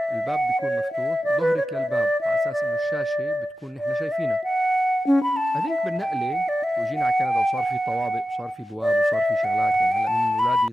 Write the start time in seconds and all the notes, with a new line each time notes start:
Already playing: E5
0.28 F#5
0.61 C#5
0.92 E5
1.24 D5
1.41 B4
1.57 C#5
1.74 E5
1.90 D5
2.21 E5
2.53 D5
3.79 D5
4.12 E5
4.44 F#5
5.07 C#4
5.23 B5
5.37 A5
5.69 E5
6.00 G5
6.32 F#5
6.49 D5
6.63 E5
6.95 F#5
7.25 G5
7.58 F#5
8.82 D5
9.13 E5
9.44 F#5
9.92 G5
10.07 A5
10.39 B5